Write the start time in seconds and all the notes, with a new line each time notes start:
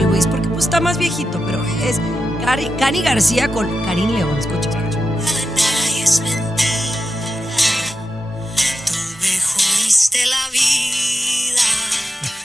Already playing: A1 A2 E3 A3 E4 A4 A5 C#6
0.00 C#5
0.10 B3
0.18 C#4 E4
0.39 C#4
0.49 A3
0.58 A1 A2 D3 D4 F4 D5
0.78 F3 A3 F4 A4 F5
0.97 D3 D4 F4 D5 A5
1.17 F3 F4 A4 F5
1.36 D3 D4 F4 A4 D5 D6
1.56 F3 D4 F4 A4 F5
1.67 C#6
1.75 A2 D3 D4 E4 B4 B5
1.94 E3 E4 G#4 D5
2.14 D3 D4 E4 B4 G#5
2.35 E3 E4 G#4 D5
2.53 D3 D4 E4 G#4 B4 E5
2.71 E3 D4 E4 G#4 D5
2.92 A1 A2 A3 E4 C#5
3.11 E3 C#4 A4 E5
3.30 A3 C#4 E4 C#5 A5
3.49 E3 C#4 E4 A4 E5
3.70 A3 E4 A4 C#5 D6
3.89 E3 C#4 A4 E5
4.01 C#6
4.10 A2 D3 E4 B4 D5 B5
4.30 E3 D4 G#4 E5
4.50 D3 D4 E4 B4 D5 G#5
4.71 E3 D4 E4 G#4 E5
4.91 D3 E4 G#4 B4 D5 E5
5.13 E3 D4 G#4 E5
5.34 A1 A2 E3 E4 A4 C#5 A5
5.41 A3
5.48 C#4
5.55 E4
5.62 A4
5.69 E5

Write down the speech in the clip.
Luis, porque pues está más viejito, pero es Cari, Cani García con Karim León. Escucha, escucha. de nada y es mentira. Tú me jodiste la vida